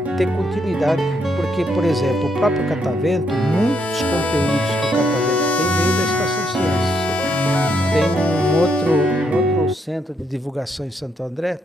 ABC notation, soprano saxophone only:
X:1
M:7/8
L:1/16
Q:1/4=129
K:F#phr
V:1 name="Soprano saxophone"
F3 G A3 B A2 c4 | B8 z6 | G3 B A3 G B2 c3 c | B8 z6 |
F6 c3 f e3 c | F12 z2 |]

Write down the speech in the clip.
ter continuidade, porque, por exemplo, o próprio Catavento, muitos dos conteúdos que o Catavento tem veio da Estação Ciência. Isso. Exatamente. Tem um outro, um outro centro de divulgação em Santo André.